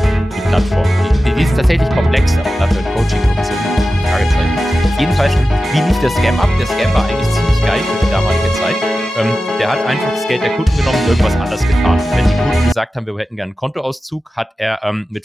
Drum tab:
CC |----------------|----------------|----------------|----------------|
HH |x-o-x-o---------|x-o-x-o-x-o-x-o-|x-o-x-o-x-o-x-o-|x-o-x-o-x-o-x-o-|
SD |----o---o-------|----o-------o---|----o-------o---|----o-------o---|
T1 |----------oo----|----------------|----------------|----------------|
T2 |------------o---|----------------|----------------|----------------|
FT |--------------oo|----------------|----------------|----------------|
BD |o---o---o---o---|o---o---o---o---|o---o---o---o---|o---o---o---o---|

CC |----------------|x---------------|
HH |----------------|--o-x-o-x-o-x-o-|
SD |----------------|----o-------o---|
T1 |----------------|----------------|
T2 |----------------|----------------|
FT |----------------|----------------|
BD |----------------|o---o---o---o---|